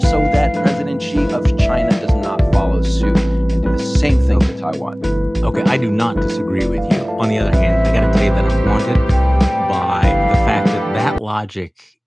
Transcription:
0.01 sub bass G1, tine electric piano G2 F3 A3 E4 B4, flute F5, kick, closed hi-hat
0.34 sub bass A1, kick, closed hi-hat
0.53 tine electric piano G2 E3 F3 A3 B4, closed hi-hat
0.66 snare, closed hi-hat
1.00 open hi-hat
1.14 sub bass G1, tine electric piano G2 F3 A3 E4 B4
1.29 closed hi-hat
1.45 kick
1.58 sub bass F1, tine electric piano D5, flute E5, kick, closed hi-hat
1.78 tine electric piano F5
1.90 tine electric piano F4 D5 E5, snare, closed hi-hat
2.08 tine electric piano A4 F5 A5, kick
2.21 tine electric piano G4 E5, closed hi-hat
2.39 sub bass G1, tine electric piano F4 D5, kick
2.50 sub bass A1, tine electric piano A2 G3 C4 B4, kick, closed hi-hat
2.85 closed hi-hat
3.00 tine electric piano A2 G3 C4 B4
3.15 snare, closed hi-hat
3.50 closed hi-hat
3.63 sub bass A1, tine electric piano A2 G3 C4 B4
3.79 closed hi-hat
3.95 sub bass C2, kick
4.09 sub bass C2, kick, closed hi-hat
4.41 snare, closed hi-hat
4.73 closed hi-hat
5.01 sub bass G1, tine electric piano G2 F3 A3 E4 B4, closed hi-hat
5.35 sub bass A1, closed hi-hat
5.53 tine electric piano G2 F3 A3 E4 B4
5.66 snare, closed hi-hat
6.00 closed hi-hat
6.14 sub bass G1, tine electric piano G2 F3 A3 E4 B4
6.30 closed hi-hat
6.59 sub bass F1, tine electric piano D5, closed hi-hat
6.78 tine electric piano F5
6.90 tine electric piano F4 D5 E5, snare, closed hi-hat
7.08 tine electric piano A4 F5 A5
7.22 tine electric piano G4 E5, closed hi-hat
7.40 sub bass G1, tine electric piano F4 D5
7.51 sub bass A1, tine electric piano A2 G3 C4 B4, string section C3 G3 A3 G4, horn section G3 E4 C5, flute E5, kick, closed hi-hat
7.85 closed hi-hat
8.01 tine electric piano A2 G3 C4 B4
8.15 snare, closed hi-hat
8.50 closed hi-hat
8.64 sub bass A1, tine electric piano A2 G3 C4 B4
8.79 closed hi-hat
8.95 sub bass C2, kick
9.09 sub bass C2, flute G5, kick, closed hi-hat
9.41 snare, closed hi-hat
9.73 closed hi-hat
10.01 sub bass G1, tine electric piano G2 F3 A3 E4 B4, string section D3 G4, horn section B3 A4 D5, flute F5, kick, closed hi-hat
10.34 sub bass A1, kick, closed hi-hat
10.53 tine electric piano G2 E3 F3 A3 B4
10.65 snare, closed hi-hat
10.98 snare, closed hi-hat
11.15 sub bass G1, tine electric piano G2

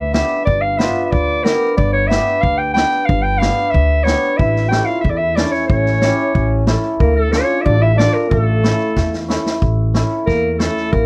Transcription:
Already playing: upright bass D2, clarinet E5
0.13 hammered dulcimer B3 D4 G4, clarinet E5, snare
0.45 upright bass G1, clarinet D5, kick
0.61 clarinet F5
0.78 hammered dulcimer B3 D4 F4, clarinet E5, snare
1.05 clarinet E5
1.11 upright bass D2, clarinet D5, kick
1.44 hammered dulcimer B3 D4 G4, clarinet A#4, snare
1.77 upright bass G1, clarinet D5, kick
1.93 clarinet C#5
2.08 hammered dulcimer B3 D4, clarinet E5, snare
2.12 hammered dulcimer G4
2.41 upright bass D2, clarinet F5, kick
2.58 clarinet G5
2.74 hammered dulcimer B3 D4 G4, clarinet G5, snare
3.05 upright bass G1, clarinet F5, kick
3.22 clarinet G5
3.38 hammered dulcimer B3 D4 G4, clarinet F5
3.42 snare
3.70 clarinet E5, kick
3.74 upright bass D2
4.03 hammered dulcimer B3 D4 G4, clarinet C#5, snare
4.37 upright bass A1, trombone E4, clarinet E5, kick
4.56 snare
4.69 hammered dulcimer C#4 E4, trombone G4, clarinet G5, snare
4.73 hammered dulcimer A4
4.85 trombone F4, clarinet F5
5.01 upright bass E2, clarinet E5, kick
5.06 trombone E4, clarinet D5
5.17 trombone E4, clarinet E5
5.36 hammered dulcimer C#4 E4 A4, trombone D4, clarinet D5, snare
5.52 trombone C#4, clarinet C#5, snare
5.67 upright bass A1, trombone C#4, clarinet C#5, kick
5.86 snare
6.02 hammered dulcimer C#4 E4 G4, snare
6.35 upright bass A1, trombone C#4, kick
6.67 hammered dulcimer C#4 E4 A4, snare
7.00 upright bass D2, trombone A#3, clarinet A#4, kick
7.16 trombone A3, clarinet A4
7.32 trombone C#4, hammered dulcimer D4 F4 A4, clarinet C#5, snare
7.61 trombone E4, clarinet D5 E5
7.66 upright bass A1, trombone D4, kick
7.80 trombone E4, clarinet E5
7.95 trombone D4, hammered dulcimer D4 F4, clarinet D5, snare
7.99 hammered dulcimer A4
8.14 clarinet A#4
8.29 upright bass A1, trombone A3, clarinet A#4, kick
8.41 clarinet A4
8.63 hammered dulcimer C#4 E4 A4, snare
8.96 upright bass E2, kick, snare
9.13 snare
9.28 hammered dulcimer C#4 E4 A4, snare
9.46 snare
9.62 upright bass A1, kick
9.94 hammered dulcimer C#4 E4 A4, snare
10.26 upright bass E2, trombone A#3, clarinet A#4, kick, snare
10.52 trombone A#3, clarinet A#4
10.57 trombone A3, hammered dulcimer C#4 E4 A4, clarinet A4, snare
10.77 snare
10.92 upright bass A1, trombone A#3, clarinet A#4, kick

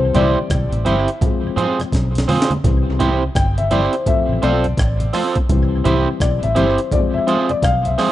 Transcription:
Already playing: fingered electric bass C2, grand piano E3 G3 C4 C5
0.00 tonewheel organ C3
0.14 fingered electric bass C2, tonewheel organ E3 G3 C4, clean electric guitar C4 E4 G4 C5, grand piano D5, closed hi-hat, high conga, low conga
0.36 tonewheel organ C3
0.50 fingered electric bass B1, kick, cross-stick, closed hi-hat, high conga
0.72 fingered electric bass A1, tonewheel organ C3, closed hi-hat
0.85 fingered electric bass G1, tonewheel organ E3 G3 C4, clean electric guitar C4 E4 G4 C5, grand piano E5, closed hi-hat, high conga
1.08 closed hi-hat
1.21 grand piano F3 G#3 C4, kick, closed hi-hat, low conga
1.44 tonewheel organ F2 C3
1.56 tonewheel organ F3 G#3 C4, clean electric guitar C4 F4 G#4 C5, closed hi-hat, low conga
1.79 tonewheel organ F2 C3, cross-stick, closed hi-hat
1.92 fingered electric bass B1, kick, snare, closed hi-hat
2.15 tonewheel organ F2 C3, snare, closed hi-hat
2.28 tonewheel organ F3 G#3 C4, clean electric guitar C4 F4 G#4 C5, mid tom, open hi-hat, high conga
2.42 snare
2.50 tonewheel organ G#3 C4, closed hi-hat, high conga
2.64 fingered electric bass C2, grand piano E3 G3 C4, kick, closed hi-hat, low conga
2.86 tonewheel organ C3
2.99 tonewheel organ E3 G3 C4, clean electric guitar C4 E4 G4 C5, closed hi-hat, low conga
3.22 tonewheel organ C3
3.35 fingered electric bass G1, grand piano G5, kick, cross-stick, closed hi-hat
3.58 tonewheel organ C3, grand piano E5, closed hi-hat
3.71 tonewheel organ E3 G3 C4, clean electric guitar C4 E4 G4 C5, grand piano D5, closed hi-hat, high conga
3.93 grand piano C5, closed hi-hat
4.06 grand piano F3 A3 C4 E5, kick, closed hi-hat, low conga
4.29 fingered electric bass A1, tonewheel organ F2 C3
4.42 fingered electric bass B1, tonewheel organ F3 A3 C4, clean electric guitar C4 F4 A4 C5, grand piano D5, closed hi-hat
4.64 tonewheel organ F2 C3, closed hi-hat
4.77 fingered electric bass A1, kick, cross-stick, closed hi-hat
5.00 tonewheel organ F2 C3, closed hi-hat
5.13 tonewheel organ F3 A3 C4, clean electric guitar C4 F4 A4 C5, grand piano C5, cross-stick, open hi-hat
5.35 tonewheel organ A3 C4, kick, closed hi-hat
5.49 fingered electric bass C2, grand piano E3 G3 C4, kick, closed hi-hat, low conga
5.71 tonewheel organ C3
5.84 fingered electric bass C2, tonewheel organ E3 G3 C4, clean electric guitar C4 E4 G4 C5, closed hi-hat, low conga
6.07 tonewheel organ C3
6.20 fingered electric bass B1, grand piano D5, kick, cross-stick, closed hi-hat
6.43 fingered electric bass A1, tonewheel organ C3, grand piano E5, closed hi-hat
6.55 fingered electric bass G1, tonewheel organ E3 G3 C4, clean electric guitar C4 E4 G4 C5, grand piano C5, closed hi-hat, high conga
6.78 closed hi-hat
6.92 grand piano F3 G#3 C4 D5, kick, closed hi-hat, low conga
7.14 tonewheel organ F2 C3, grand piano E5
7.27 tonewheel organ F3 G#3 C4, clean electric guitar C4 F4 G#4 C5, closed hi-hat
7.49 tonewheel organ F2 C3, grand piano D5, closed hi-hat
7.63 fingered electric bass B1, grand piano F5, kick, cross-stick, closed hi-hat
7.85 tonewheel organ F2 C3, grand piano E5, closed hi-hat
7.98 tonewheel organ F3 G#3 C4, clean electric guitar C4 F4 G#4 C5, cross-stick, open hi-hat

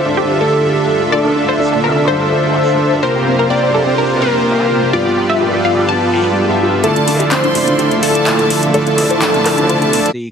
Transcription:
Already playing: supersaw synth D3 D4 F4 A4 E5, digital synth lead C5
0.06 synth arpeggio sound D4
0.17 synth arpeggio sound G4
0.41 digital synth lead A4
1.12 supersaw synth D3 D4 F4 A4 E5, digital synth lead A4, synth arpeggio sound D5
1.25 synth arpeggio sound D4
1.36 synth arpeggio sound D4
1.49 synth arpeggio sound C5
1.60 synth arpeggio sound D4
1.72 synth arpeggio sound D4
1.84 supersaw synth D3 D4 F4 A4 E5, synth arpeggio sound A#4
1.96 synth arpeggio sound D4
2.08 synth arpeggio sound C5
3.03 supersaw synth C3 A#3 C4 F4 G4 A#4 C5, digital synth lead A#4, synth arpeggio sound C5
3.15 synth arpeggio sound C4
3.27 synth arpeggio sound C4
3.39 synth arpeggio sound A#4
3.50 synth arpeggio sound C4, digital synth lead D5
3.63 synth arpeggio sound C4
3.74 supersaw synth C3 A#3 F4 G4 C5, synth arpeggio sound A4
3.87 synth arpeggio sound C4
3.98 synth arpeggio sound A#4
4.22 digital synth lead A#4
4.93 supersaw synth G2 G3 B3 F4 G4 A4 B4 D5, digital synth lead F4, synth arpeggio sound D5
5.06 synth arpeggio sound G4
5.17 synth arpeggio sound G4
5.29 synth arpeggio sound E5
5.41 synth arpeggio sound G4
5.53 synth arpeggio sound G4
5.65 supersaw synth G2 B3 F4 G4 D5, synth arpeggio sound F5
5.77 synth arpeggio sound G4
5.89 synth arpeggio sound A5
6.49 supersaw synth G2 B3 F4 G4 E5
6.84 supersaw synth D3 F3 A3 D4 E4 F4 A4 D5 E5, digital synth lead A4, synth arpeggio sound A4, violin section A5, closed hi-hat
6.96 synth arpeggio sound D4, closed hi-hat
7.08 synth arpeggio sound D4, open hi-hat
7.20 synth arpeggio sound G4, closed hi-hat
7.31 synth arpeggio sound D4, digital synth lead C5, violin section C6, clap, closed hi-hat
7.44 synth arpeggio sound D4, closed hi-hat
7.55 supersaw synth D3 A3 E4 F4 D5, synth arpeggio sound F4, open hi-hat
7.68 synth arpeggio sound D4, closed hi-hat
7.79 synth arpeggio sound G4, closed hi-hat
7.91 closed hi-hat
8.03 digital synth lead A4, violin section A5, open hi-hat
8.15 closed hi-hat
8.27 clap, closed hi-hat
8.39 closed hi-hat
8.50 open hi-hat
8.63 closed hi-hat
8.74 supersaw synth D3 A3 E4 F4 D5, digital synth lead A4, synth arpeggio sound D5, violin section A5, closed hi-hat
8.87 synth arpeggio sound D4, closed hi-hat
8.98 synth arpeggio sound D4, open hi-hat
9.10 synth arpeggio sound C5, closed hi-hat
9.22 synth arpeggio sound D4, clap, closed hi-hat
9.34 synth arpeggio sound D4, closed hi-hat
9.46 supersaw synth D3 A3 E4 F4 D5, synth arpeggio sound A#4, clap, open hi-hat
9.58 synth arpeggio sound D4, closed hi-hat
9.69 synth arpeggio sound C5, closed hi-hat
9.82 closed hi-hat
9.93 open hi-hat
10.06 closed hi-hat

